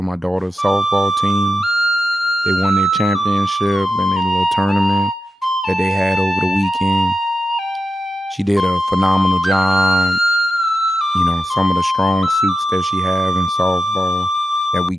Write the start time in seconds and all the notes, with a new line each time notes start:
0.58 D6
1.63 F6
2.64 E6
3.15 D6
3.67 C6
4.16 A#5
4.68 A#5
5.42 C6
5.64 A5
6.63 A#5
7.59 G5
8.57 C6
9.44 G6
9.52 F6
10.50 E6
11.01 D6
11.50 C6
12.23 E6
12.49 D6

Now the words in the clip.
my daughter's softball team. They won their championship and their little tournament that they had over the weekend. She did a phenomenal job. You know, some of the strong suits that she have in softball that we